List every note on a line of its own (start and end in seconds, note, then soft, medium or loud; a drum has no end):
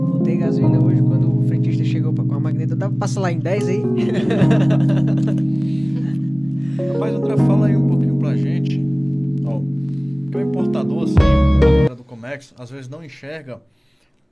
0.00 0.62 D#3 medium
0.00 0.18 F3 soft
0.00 0.45 C4 medium
0.00 0.18 C#4 medium
0.00 1.09 C5 medium
0.20 0.45 G#3 medium
0.20 0.44 F4 medium
0.44 0.85 C4 soft
0.44 0.85 G#4 medium
0.61 2.10 B2 medium
0.61 2.09 C#3 medium
0.61 2.09 F#3 medium
0.61 2.09 A#3 medium
0.61 2.10 D#4 medium
3.58 3.82 B3 medium
3.58 3.82 G#4 medium
3.84 3.99 A#3 medium
3.84 3.99 F#4 medium
3.98 4.24 G#3 medium
3.98 4.23 F4 medium
4.26 4.66 F#3 soft
4.26 4.42 D#4 soft
4.40 5.89 C#3 medium
4.40 5.89 F3 medium
4.40 5.89 G#3 medium
4.40 5.90 C4 medium
4.40 5.90 D#4 medium
6.79 6.95 F4 soft
6.79 6.94 C#5 medium
6.94 7.20 C#4 medium
6.94 7.19 A#4 medium
7.23 7.62 C4 soft
7.23 7.62 G#4 medium
7.37 8.85 C#3 medium
7.37 8.85 F#3 medium
7.37 8.85 A#3 medium
7.37 8.86 B3 medium
7.37 8.86 D#4 medium
10.34 10.59 B3 medium
10.34 10.58 G#4 medium
10.59 10.99 G#3 medium
10.59 10.99 F4 medium
11.02 11.42 F#3 soft
11.02 11.17 D#4 medium
11.16 11.78 C#2 loud
11.16 11.55 C3 medium
11.16 11.54 C#3 medium
11.16 11.54 F3 medium
11.16 11.55 G#3 medium
11.16 11.55 D#4 medium
11.16 kick loud
11.20 11.61 C#5 loud
11.60 11.88 C#3 medium
11.60 11.88 F3 medium
11.60 11.88 G#3 medium
11.60 11.88 C4 medium
11.60 11.88 D#4 medium
11.60 11.88 A#4 medium